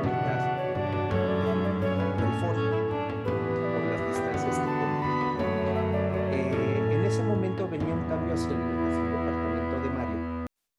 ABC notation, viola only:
X:1
M:3/4
L:1/8
Q:1/4=166
K:Edor
V:1 name="Viola"
D4 D2 | C4 C2 | C2 C E D C | B,4 B,2 |
B,4 B,2 | A,4 A,2 | C4- C z | B,6- |
B,6 |]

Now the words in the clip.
mitad del, foro, por las distancias que tenía. Eh, en ese momento venía un cambio hacia el departamento de Mario,